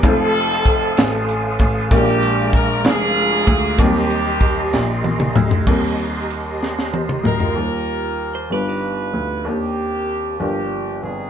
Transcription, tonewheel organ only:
0.03 A4 F5 C6 D#6
1.93 G#3 A#5 D6
3.80 G4 D#5 C6
5.68 G4 D#5 A#5 C6

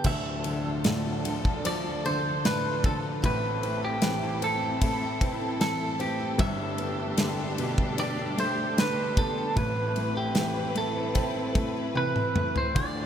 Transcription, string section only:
0.05 F3 A3 D4 A4
3.23 C4 E4 A4
6.40 D4 G4
9.56 C4 E4 B4
12.75 D4 F4 D5

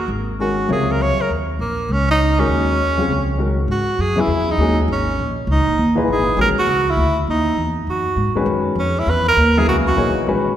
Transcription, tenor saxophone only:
0.41 F#4
0.72 G#4
0.92 A#4
1.02 C#5
1.21 A#4
1.61 A#3
1.92 C#4
2.11 D#4
2.40 C#4
3.71 F#4
4.01 G#4
4.20 E4
4.51 D#4
4.92 C#4
5.51 D#4
6.12 G#4
6.41 A#4
6.59 F#4
6.90 E4
7.30 D#4
7.90 F#4
8.79 C#4
8.99 E4
9.10 B4
9.28 A#4
9.58 G#4
9.69 F#4
9.88 F#4

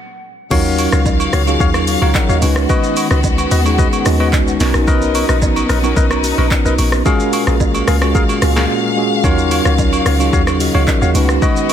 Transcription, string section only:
0.51 C#3 F#3 F5
2.42 D#3 B3 F#4
4.61 F#3 B3 D#4
7.06 A#2 G#3 F5
9.24 C#3 F#3
11.15 D#3 B3 F#4

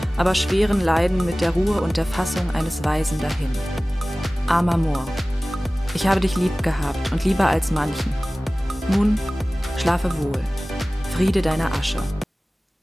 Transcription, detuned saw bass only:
Already playing: D2
0.26 D2
0.61 D2
0.96 D2
1.32 D2
1.67 D2
2.14 D2
2.49 D2
2.84 G1
3.19 G1
3.54 G1
4.01 G1
4.36 G1
4.72 G1
5.07 G1
5.42 G1
6.00 G1
6.24 G1
6.59 C2
6.94 C2
7.29 C2
7.76 C2
8.11 C2
8.47 C2
8.82 C2
9.17 C2
9.64 C2
9.99 C2
10.34 G1
10.69 G1
11.04 G1
11.51 G1
11.86 G1

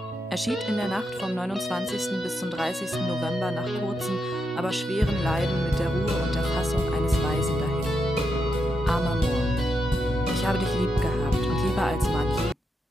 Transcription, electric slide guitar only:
0.50 B4
1.20 C#5
1.56 D#5
1.89 B4
2.59 C#5
2.93 D#5
3.67 G#4
4.01 F#4
4.71 B4
5.07 C#5
5.41 B4
6.10 B4
6.45 G#4
7.15 G#4
7.86 A4
8.20 G#4
8.90 B4
9.23 C#5
9.59 B4
10.29 B4
10.65 G#4
11.34 F#4
12.05 G#4
12.40 F#4

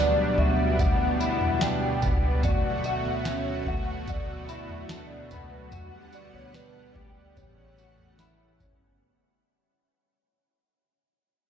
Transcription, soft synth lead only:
Already playing: D5
0.38 E5
0.80 F#5
1.61 G5
2.44 D5
2.85 E5
3.68 F#5
4.09 D5
6.14 D5
6.34 C#5
6.55 B4
6.95 D5
7.37 C#5

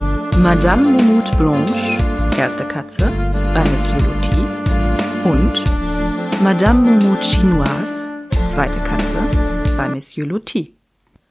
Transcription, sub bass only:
0.00 G1
0.33 G1
2.18 A1
2.99 G1
4.00 G1
4.66 A1
5.33 A#1
5.66 D1
7.52 F1
8.33 D1
9.33 D1

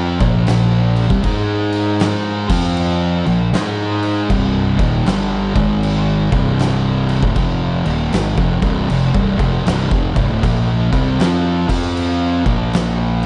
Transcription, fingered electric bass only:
Already playing: F2
0.21 A#1
1.10 C2
1.24 G#2
2.50 F2
3.27 A#1
3.54 G#2
4.30 C1
4.80 D#1
5.07 G1
5.56 G#1
6.32 C1
7.23 D1
7.36 F1
7.86 D#1
8.13 G#1
8.38 F1
8.62 C1
8.90 F1
9.15 C1
9.39 F1
9.66 C1
9.92 F1
10.16 C1
10.29 D1
10.43 A#1
10.93 C2
11.19 F2
11.69 F2
12.46 A#1

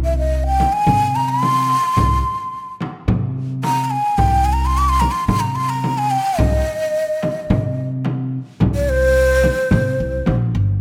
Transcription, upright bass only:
Already playing: C2
0.87 C3
1.98 C2
3.08 C3
4.18 C2
5.28 C3
6.39 C2
7.50 C3
8.61 C2
9.72 C3
10.00 C2
10.27 A#1
10.55 G1

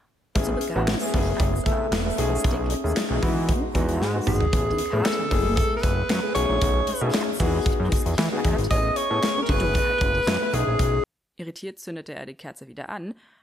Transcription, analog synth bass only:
0.36 A1
0.75 A1
1.14 F#1
1.40 F#1
1.91 E1
2.18 B1
2.44 B1
2.84 D#2
3.10 B1
3.22 E3
3.75 E2
4.01 G#2
4.27 G#1
4.53 A1
4.93 A2
5.31 F#1
5.83 F#1
6.09 F#2
6.35 B1
6.50 A#1
6.62 B1
7.01 B2
7.40 E2
7.80 F#2
8.06 E2
8.18 E3
8.45 E2
8.58 G#1
8.71 A1
9.11 A2
9.49 F#1
10.01 F#1
10.27 F#2
10.53 B1
10.67 A#1
10.80 B1

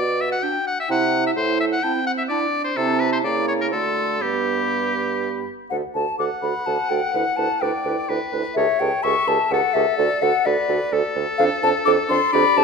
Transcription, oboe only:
Already playing: D5
0.21 E5
0.32 F#5
0.43 G5
0.67 F#5
0.80 E5
0.91 F#5
1.26 E5
1.36 C5
1.60 E5
1.72 F#5
1.83 G5
2.07 F#5
2.18 E5
2.29 D5
2.64 C5
2.77 A4
3.00 B4
3.13 C5
3.24 D5
3.48 C#5
3.61 A#4
3.72 A4
4.21 G4
6.21 F#5
7.62 D5
8.09 B4
8.57 C#5
9.03 E5
9.53 A4
10.46 B4
10.93 A4
12.32 D5

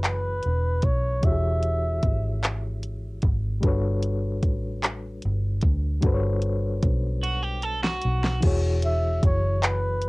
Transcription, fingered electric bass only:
Already playing: F#1
0.46 E1
0.84 B1
1.24 E1
2.04 G#1
3.24 G#1
3.64 G1
4.44 A1
5.25 G1
5.64 D2
6.04 G1
6.84 B1
8.05 B1
8.44 E1
9.24 F#1

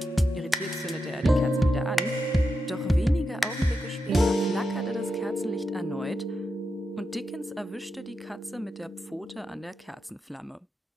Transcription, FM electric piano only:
Already playing: D#3 A#3 F4 F#4 C#5
1.23 C3 A#3 D4
1.27 D#4 C5
4.09 G3 D4
4.15 F4 A4
4.21 A#4

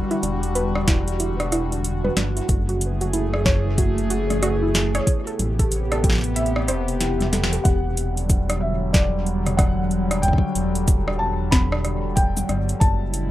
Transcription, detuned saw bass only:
0.23 E1
2.17 G1
2.49 F#1
5.39 A1
6.68 E1
7.65 E1
10.55 E1
12.49 G1
12.81 F#1

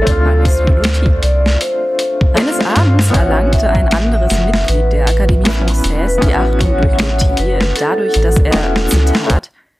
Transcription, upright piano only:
Already playing: A3 C4 D4 A4
0.02 A3 C4
0.08 D4 F4
2.36 A3 C4 D4
2.40 F4
3.10 B3 C#4
3.16 E4 F#4
5.43 B3 C#4 E4
5.48 B4
6.18 B3 C#4
6.24 E4 F#4
8.51 B3 C#4 E4
8.56 F#4
9.26 A3 C4
9.32 D4 F4

